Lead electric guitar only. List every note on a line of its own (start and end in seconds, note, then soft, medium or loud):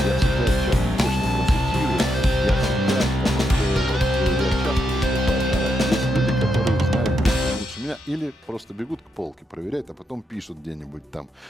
0.00 0.70 C5 medium
0.99 1.97 A5 medium
1.99 2.14 D5 loud
2.14 2.50 C5 medium
2.51 3.00 C5 loud
3.76 3.89 A#4 medium
3.88 4.37 C5 medium
4.40 4.64 A#4 medium
4.66 5.02 G4 medium
5.03 7.15 C5 medium
7.27 7.48 C5 medium